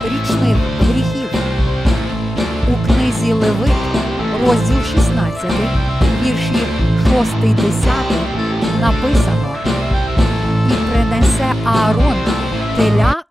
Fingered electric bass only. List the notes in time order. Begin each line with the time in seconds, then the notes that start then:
0.04 A1
0.30 A1
0.55 D2
0.81 A1
1.34 C2
1.85 A1
2.11 A1
2.37 D2
2.63 A1
2.89 A1
3.14 A1
3.40 A1
3.67 C2
4.18 A1
4.45 A1
4.71 D2
4.97 A1
5.49 C2
6.01 A1
6.28 A1
6.53 D2
6.79 A1
7.05 A1
7.31 A1
7.57 A1
7.83 C2
8.35 A1
8.62 A1
8.87 D2
9.14 A1
9.65 C2
10.17 A1
10.44 A1
10.69 D2
10.95 A1
11.21 A1
11.47 A1
11.73 A1
11.99 C2
12.51 A1
12.78 A1
13.04 D2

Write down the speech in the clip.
річних гріхів. У книзі Левит, розділ 16, вірші 6, 10, написано І принесе Аарон теля